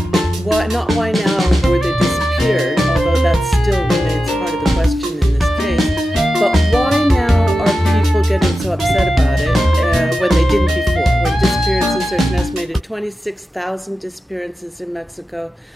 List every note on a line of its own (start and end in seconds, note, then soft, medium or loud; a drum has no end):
0.00 0.11 D#4 medium
0.00 0.15 F4 medium
0.04 0.12 F2 medium
0.13 0.45 F4 medium
0.13 0.32 A4 medium
0.13 snare loud
0.13 closed hi-hat medium
0.23 0.51 F2 medium
0.33 closed hi-hat medium
0.51 0.82 D#2 loud
0.51 0.67 D#4 medium
0.51 closed hi-hat medium
0.70 0.86 F4 medium
0.70 closed hi-hat medium
0.89 1.04 F2 medium
0.89 1.20 D4 medium
0.89 snare medium
1.14 snare medium
1.26 1.42 D#4 medium
1.26 snare medium
1.39 snare medium
1.44 1.61 C#2 medium
1.44 1.60 F4 medium
1.51 snare medium
1.63 1.87 C2 medium
1.63 1.95 C4 medium
1.63 1.83 C5 medium
1.63 kick medium
1.63 closed hi-hat medium
1.82 2.39 D5 medium
1.82 closed hi-hat soft
1.92 2.00 A#1 medium
2.00 2.14 C4 soft
2.00 2.17 D#4 medium
2.00 2.14 F4 soft
2.00 2.15 A#4 medium
2.00 snare loud
2.00 closed hi-hat medium
2.11 2.34 D#2 medium
2.20 2.52 D#4 medium
2.20 snare soft
2.20 closed hi-hat soft
2.38 2.55 C3 medium
2.38 2.91 C4 medium
2.38 2.92 F4 medium
2.38 2.92 A#4 medium
2.38 2.79 D#5 medium
2.38 snare soft
2.38 closed hi-hat medium
2.59 2.74 F4 medium
2.59 closed hi-hat medium
2.77 2.92 C2 medium
2.77 2.92 D#4 medium
2.77 2.98 D5 medium
2.77 snare medium
2.77 closed hi-hat medium
2.95 3.11 D4 medium
2.95 3.36 C5 medium
2.95 kick medium
2.95 closed hi-hat medium
3.05 3.29 D#2 medium
3.14 3.30 C4 medium
3.14 closed hi-hat medium
3.34 3.41 C2 medium
3.34 3.65 F4 medium
3.34 3.55 A#4 medium
3.34 kick medium
3.34 closed hi-hat medium
3.53 3.76 A#1 medium
3.53 3.72 G#4 medium
3.53 kick medium
3.53 closed hi-hat medium
3.71 3.87 G4 medium
3.71 3.93 G4 medium
3.71 closed hi-hat medium
3.82 3.89 A#1 medium
3.89 4.26 D4 medium
3.89 4.21 F4 medium
3.89 4.28 G#4 medium
3.89 4.27 C5 medium
3.89 4.43 G5 soft
3.89 snare loud
3.89 closed hi-hat medium
4.00 4.29 A#1 medium
4.09 closed hi-hat medium
4.27 4.59 G#1 medium
4.27 4.80 D4 medium
4.27 4.59 D4 medium
4.27 4.80 G4 soft
4.27 4.81 A#4 medium
4.27 4.81 C5 medium
4.27 closed hi-hat medium
4.47 closed hi-hat medium
4.65 4.81 A#1 medium
4.65 4.81 C4 medium
4.65 snare loud
4.65 closed hi-hat medium
4.84 5.00 D4 medium
4.84 kick medium
4.84 closed hi-hat medium
5.03 5.19 F4 medium
5.03 closed hi-hat medium
5.22 5.37 A#1 medium
5.22 5.37 G4 medium
5.22 kick medium
5.22 snare soft
5.22 closed hi-hat medium
5.40 5.64 D#2 medium
5.40 5.72 D4 medium
5.40 5.61 D5 medium
5.40 kick medium
5.40 closed hi-hat medium
5.58 5.85 A#3 medium
5.58 5.85 D#4 medium
5.58 5.86 G4 medium
5.58 6.16 D#5 medium
5.58 closed hi-hat medium
5.69 5.77 D2 medium
5.78 5.94 D#4 medium
5.78 snare loud
5.78 closed hi-hat medium
5.88 6.11 G2 medium
5.97 6.28 D#4 medium
5.97 closed hi-hat medium
6.14 6.31 D#3 medium
6.14 6.68 A#3 medium
6.14 6.68 D#4 medium
6.14 6.69 G4 medium
6.14 6.56 F5 medium
6.14 closed hi-hat medium
6.35 6.50 F4 medium
6.35 closed hi-hat medium
6.53 6.69 D#2 medium
6.53 6.69 D#4 medium
6.53 6.75 D#5 medium
6.53 snare medium
6.53 closed hi-hat medium
6.73 6.88 D4 medium
6.73 6.91 D5 medium
6.73 kick medium
6.73 closed hi-hat medium
6.82 7.05 G2 medium
6.91 7.07 C4 medium
6.91 7.09 D5 medium
6.91 closed hi-hat medium
7.10 7.18 D#2 medium
7.10 7.41 F4 medium
7.10 8.57 A4 medium
7.10 kick medium
7.10 closed hi-hat medium
7.29 7.52 F2 medium
7.29 7.82 A3 medium
7.29 7.82 D4 medium
7.29 7.82 G4 medium
7.29 kick loud
7.29 closed hi-hat medium
7.47 7.63 G4 medium
7.47 closed hi-hat medium
7.57 7.65 F2 medium
7.66 7.97 F4 medium
7.66 snare loud
7.66 closed hi-hat medium
7.77 8.05 F2 medium
7.85 7.98 A3 medium
7.85 7.99 D4 medium
7.85 7.99 G4 medium
7.85 snare soft
7.85 closed hi-hat medium
8.03 8.36 D#2 medium
8.03 8.35 D4 medium
8.03 closed hi-hat medium
8.23 closed hi-hat medium
8.41 8.58 F2 medium
8.41 8.57 C4 medium
8.41 snare loud
8.41 closed hi-hat medium
8.60 8.78 G1 medium
8.60 8.76 D4 medium
8.60 closed hi-hat soft
8.79 8.97 A1 medium
8.79 8.95 D#4 medium
8.79 9.19 F5 medium
8.79 closed hi-hat medium
8.98 9.16 C2 medium
8.98 9.14 F4 medium
8.98 kick medium
8.98 closed hi-hat medium
9.17 9.40 C2 medium
9.17 9.48 C4 medium
9.17 9.48 D#5 medium
9.17 kick loud
9.17 closed hi-hat medium
9.37 snare soft
9.37 closed hi-hat medium
9.46 9.53 A#1 medium
9.46 9.57 D5 medium
9.54 9.68 F3 soft
9.54 9.68 A#3 soft
9.54 9.70 D#4 medium
9.54 9.69 D#4 medium
9.54 9.85 C5 medium
9.54 snare medium
9.54 closed hi-hat medium
9.64 9.87 D#2 medium
9.73 10.05 D#4 medium
9.73 closed hi-hat medium
9.83 9.94 D5 medium
9.92 10.08 C3 medium
9.92 10.06 F3 medium
9.92 10.06 A#3 medium
9.92 10.07 D#4 medium
9.92 10.22 D#5 medium
9.92 closed hi-hat medium
10.11 10.27 F4 medium
10.11 closed hi-hat medium
10.21 10.32 D5 medium
10.30 10.46 C2 medium
10.30 10.46 D#4 medium
10.30 10.69 C5 medium
10.30 snare loud
10.30 closed hi-hat medium
10.49 10.65 D4 medium
10.49 kick medium
10.49 closed hi-hat medium
10.59 10.82 D#2 medium
10.67 10.84 C4 medium
10.67 10.97 D#5 medium
10.67 closed hi-hat medium
10.87 10.95 F2 medium
10.87 11.18 F4 medium
10.87 kick medium
10.87 closed hi-hat medium
10.96 11.24 F5 medium
11.06 11.29 A#1 medium
11.06 kick medium
11.06 closed hi-hat medium
11.25 11.40 G4 medium
11.25 12.45 G#5 loud
11.25 snare soft
11.25 closed hi-hat medium
11.34 11.42 A#1 medium
11.43 11.57 F3 soft
11.43 11.57 A#3 soft
11.43 11.58 D4 medium
11.43 11.75 F4 medium
11.43 snare loud
11.43 closed hi-hat medium
11.53 11.81 A#1 medium
11.62 closed hi-hat medium
11.81 12.12 G#1 medium
11.81 11.94 F3 medium
11.81 11.94 A#3 medium
11.81 12.12 D4 medium
11.81 11.95 D4 medium
11.81 closed hi-hat medium
12.00 snare soft
12.00 closed hi-hat medium
12.19 12.35 A#1 medium
12.19 12.34 C4 medium
12.19 snare medium
12.19 closed hi-hat medium
12.38 12.53 D4 medium
12.38 kick medium
12.38 snare soft
12.38 closed hi-hat medium
12.56 12.72 F4 medium
12.56 closed hi-hat medium
12.74 12.81 D2 medium
12.74 12.81 G4 medium
12.74 kick medium
12.74 closed hi-hat medium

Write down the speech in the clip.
Why not why now were they disappeared, although that still remains part of the question in this case. But why now are people getting so upset about it uh, when they didn't before? When disappearances, there's an estimated 26,000 disappearances in Mexico,